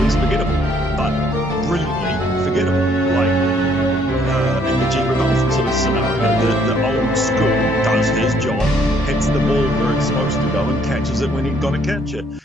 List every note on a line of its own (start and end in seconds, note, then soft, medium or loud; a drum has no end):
0.00 0.39 D2 medium
0.00 0.39 D2 loud
0.00 0.41 A2 medium
0.00 0.41 F3 medium
0.00 0.11 F4 loud
0.00 0.13 A4 loud
0.09 0.16 F3 medium
0.09 0.16 A3 medium
0.09 0.43 F4 medium
0.09 0.44 F4 medium
0.09 0.43 A4 loud
0.09 0.44 D5 medium
0.09 0.44 F5 medium
0.27 0.34 F3 medium
0.27 0.34 A3 medium
0.43 0.91 D2 medium
0.43 0.92 D2 medium
0.43 0.95 A2 medium
0.43 0.96 F3 medium
0.43 0.52 F3 medium
0.43 0.52 A3 medium
0.43 0.52 F4 loud
0.43 0.63 F4 loud
0.43 0.60 A4 loud
0.43 0.51 D5 loud
0.43 0.52 F5 loud
0.61 0.69 F3 medium
0.61 0.70 A3 medium
0.61 0.97 G4 medium
0.61 0.96 A#4 loud
0.61 0.99 E5 medium
0.61 0.97 G5 loud
0.81 0.88 F3 medium
0.81 0.88 A3 medium
0.97 1.44 D2 medium
0.97 1.49 A2 medium
0.97 1.05 F3 medium
0.97 1.49 F3 medium
0.97 1.05 A3 medium
0.97 1.32 F4 medium
0.97 1.33 F4 medium
0.97 1.32 A4 medium
0.97 1.36 D5 medium
0.97 1.32 F5 medium
1.15 1.22 F3 medium
1.15 1.22 A3 medium
1.32 1.39 F3 medium
1.32 1.39 A3 medium
1.32 1.40 A#4 medium
1.32 1.40 A#4 loud
1.32 1.49 D5 loud
1.32 1.52 G5 loud
1.32 1.49 A#5 loud
1.49 1.95 D2 medium
1.49 1.96 D2 medium
1.49 2.00 A2 medium
1.49 1.56 F3 medium
1.49 2.01 F3 medium
1.49 1.56 A3 medium
1.49 1.62 A4 medium
1.49 1.58 A4 medium
1.49 1.75 D5 medium
1.49 1.78 F5 medium
1.49 1.76 A5 loud
1.67 1.74 F3 medium
1.67 1.74 A3 medium
1.76 1.84 G4 medium
1.76 1.87 A#4 medium
1.76 1.84 E5 medium
1.76 1.85 G5 medium
1.84 1.92 F3 medium
1.84 1.91 A3 medium
1.84 2.02 A4 loud
1.84 2.03 C5 medium
1.84 2.03 F5 loud
1.84 2.01 A5 loud
2.01 2.47 F#1 medium
2.01 2.47 F#2 loud
2.01 2.51 A2 medium
2.01 2.51 F#3 medium
2.01 2.08 F#3 medium
2.01 2.08 A3 medium
2.01 2.18 G#4 loud
2.01 2.19 G#4 loud
2.01 2.19 B4 loud
2.01 2.18 E5 loud
2.01 2.19 G#5 loud
2.18 2.26 F#3 medium
2.18 2.25 A3 medium
2.18 2.52 F#4 medium
2.18 2.53 F#4 loud
2.18 2.52 A4 loud
2.18 2.52 D#5 medium
2.18 2.53 F#5 loud
2.37 2.44 F#3 medium
2.37 2.44 A3 medium
2.52 2.99 F#1 medium
2.52 3.00 F#2 medium
2.52 4.06 A2 medium
2.52 4.06 F#3 medium
2.52 2.61 F#3 medium
2.52 2.61 A3 medium
2.52 4.09 C#4 loud
2.52 4.10 F#4 medium
2.52 3.83 A4 loud
2.52 4.07 C#5 loud
2.71 2.78 F#3 medium
2.71 2.78 A3 medium
2.88 2.95 F#3 medium
2.88 2.95 A3 medium
3.05 3.51 F#1 medium
3.05 3.52 F#2 loud
3.05 3.12 F#3 medium
3.05 3.12 A3 medium
3.22 3.29 F#3 medium
3.22 3.30 A3 medium
3.40 3.47 F#3 medium
3.40 3.47 A3 medium
3.57 4.03 F#1 medium
3.57 4.03 F#2 loud
3.57 3.64 F#3 medium
3.57 3.64 A3 medium
3.74 3.81 F#3 medium
3.74 3.81 A3 medium
3.91 3.99 F#3 medium
3.91 3.99 A3 medium
4.08 4.55 C2 medium
4.08 4.58 G2 medium
4.08 4.55 C3 loud
4.08 4.15 G3 medium
4.08 4.59 G3 medium
4.08 4.26 C4 loud
4.08 4.16 C4 medium
4.08 4.27 C4 loud
4.08 4.27 E4 loud
4.08 4.25 G4 loud
4.08 4.27 C5 loud
4.26 4.33 G3 medium
4.26 4.33 C4 medium
4.26 4.60 E4 medium
4.26 4.61 E4 loud
4.26 4.60 G4 loud
4.26 4.60 C5 loud
4.26 4.60 E5 loud
4.43 4.51 G3 medium
4.43 4.50 C4 medium
4.59 5.07 C2 loud
4.59 5.11 G2 medium
4.59 5.07 C3 loud
4.59 5.11 G3 medium
4.59 4.68 G3 medium
4.59 4.69 C4 medium
4.59 4.78 E4 loud
4.59 4.77 G4 loud
4.59 4.77 C5 loud
4.59 4.78 E5 loud
4.78 4.86 G3 medium
4.78 4.86 C4 medium
4.78 5.13 F4 loud
4.78 5.14 F4 loud
4.78 5.12 A4 loud
4.78 5.12 D5 loud
4.78 5.13 F5 loud
4.97 5.03 G3 medium
4.97 5.04 C4 medium
5.12 5.59 C2 loud
5.12 5.64 G2 medium
5.12 5.60 C3 loud
5.12 5.64 G3 medium
5.12 5.21 G3 medium
5.12 5.21 C4 medium
5.12 5.48 E4 loud
5.12 5.49 G4 loud
5.12 5.47 C5 loud
5.12 5.47 E5 loud
5.31 5.38 G3 medium
5.31 5.38 C4 medium
5.48 5.55 G3 medium
5.48 5.55 C4 medium
5.48 5.56 A4 loud
5.48 5.66 A4 loud
5.48 5.65 C5 loud
5.48 5.65 F5 loud
5.48 5.56 A5 loud
5.65 6.13 C2 loud
5.65 6.18 G2 loud
5.65 6.14 C3 loud
5.65 6.19 G3 loud
5.65 5.73 G3 medium
5.65 5.73 C4 medium
5.65 5.78 G4 medium
5.65 5.92 G4 loud
5.65 5.91 C5 loud
5.65 5.92 E5 loud
5.65 5.75 G5 loud
5.84 5.91 G3 medium
5.84 5.91 C4 medium
5.92 6.02 F4 loud
5.92 5.96 A4 medium
5.92 6.02 D5 loud
5.92 6.03 F5 loud
6.01 6.10 G3 medium
6.01 6.10 C4 medium
6.01 6.09 G4 loud
6.01 6.20 G4 loud
6.01 6.18 A#4 loud
6.01 6.09 E5 loud
6.01 6.20 G5 loud
6.18 6.69 A1 loud
6.18 6.73 A2 loud
6.18 6.69 A2 loud
6.18 6.27 A2 soft
6.18 6.74 E3 loud
6.18 6.28 A3 medium
6.18 6.28 C4 loud
6.18 6.38 F4 loud
6.18 6.27 A4 loud
6.18 6.25 D5 loud
6.18 6.38 F5 loud
6.37 6.46 A3 medium
6.37 6.46 C4 medium
6.37 6.75 E4 loud
6.37 6.76 E4 loud
6.37 6.77 G4 loud
6.37 6.77 C5 loud
6.37 6.75 E5 loud
6.44 6.50 A2 soft
6.51 6.58 A2 medium
6.56 6.65 A2 medium
6.56 6.64 A3 medium
6.56 6.64 C4 medium
6.66 6.73 A2 medium
6.74 7.26 A1 loud
6.74 6.81 A2 medium
6.74 8.35 A2 loud
6.74 7.26 A2 loud
6.74 8.35 E3 loud
6.74 6.83 A3 loud
6.74 6.83 C4 medium
6.74 8.61 C4 loud
6.74 8.58 C4 loud
6.74 8.44 E4 loud
6.74 8.59 A4 loud
6.74 8.57 C5 loud
6.83 6.89 A2 medium
6.90 6.97 A2 medium
6.90 7.02 A3 medium
6.90 7.02 C4 medium
6.98 7.06 A2 medium
7.07 7.14 A2 medium
7.13 7.23 A2 medium
7.13 7.22 A3 medium
7.13 7.21 C4 medium
7.24 7.31 A2 medium
7.32 7.87 A1 loud
7.32 7.39 A2 medium
7.32 7.87 A2 loud
7.32 7.41 A3 medium
7.32 7.41 C4 medium
7.41 7.49 A2 medium
7.52 7.60 A3 medium
7.52 7.61 C4 medium
7.58 7.67 A2 medium
7.68 7.75 A2 medium
7.73 7.84 A2 loud
7.73 7.81 A3 medium
7.73 7.81 C4 medium
7.86 7.93 A2 loud
7.93 8.53 A1 loud
7.93 8.53 A2 loud
7.93 8.02 A2 loud
7.93 8.01 A3 medium
7.93 8.02 C4 medium
8.03 8.11 A2 loud
8.13 8.21 A2 loud
8.13 8.24 A3 medium
8.13 8.24 C4 medium
8.23 8.31 A2 loud
8.32 8.40 A2 loud
8.38 8.50 A2 loud
8.38 8.46 A3 medium
8.38 8.46 C4 medium
8.51 8.60 A2 loud
8.59 11.77 D2 medium
8.59 11.77 A2 medium
8.59 11.77 D3 loud
8.59 8.68 D3 loud
8.59 11.76 F3 medium
8.59 11.78 F3 medium
8.59 11.76 A3 medium
8.59 11.78 D4 medium
8.59 11.76 D5 loud
8.59 11.77 D5 medium
8.59 concert bass drum medium
8.59 crash medium
8.68 8.75 D3 medium
8.75 8.82 D3 medium
8.83 8.90 D3 medium
8.90 8.97 D3 medium
8.98 9.05 D3 medium
9.06 9.13 D3 loud
9.13 9.20 D3 medium
9.20 9.27 D3 loud
9.27 9.34 D3 loud
9.35 9.41 D3 loud
9.41 9.49 D3 medium
9.49 9.56 D3 medium
9.56 9.64 D3 medium
9.64 9.72 D3 loud
9.72 9.80 D3 medium
9.80 9.87 D3 medium
9.88 9.95 D3 medium
9.95 10.02 D3 loud
10.02 10.09 D3 medium
10.09 10.16 D3 loud
10.16 10.24 D3 medium
10.24 10.31 D3 loud
10.32 10.39 D3 medium
10.39 10.47 D3 loud
10.47 10.54 D3 loud
10.54 10.61 D3 medium
10.61 10.68 D3 medium
10.68 10.76 D3 loud
10.76 10.83 D3 medium
10.83 10.91 D3 medium
10.91 10.98 D3 medium
10.98 11.05 D3 loud
11.06 11.14 D3 medium
11.14 11.21 D3 medium
11.21 11.28 D3 medium
11.28 11.36 D3 loud
11.36 11.43 D3 medium
11.44 11.50 D3 medium
11.50 11.57 D3 medium
11.57 11.64 D3 medium
11.64 11.71 D3 medium
11.71 11.79 D3 loud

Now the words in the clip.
he's forgettable, but brilliantly forgettable. Like uh, in the Jeet Raval sort of scenario, the the old school does his job, hits the ball where it's supposed to go, and catches it when he's got to catch it.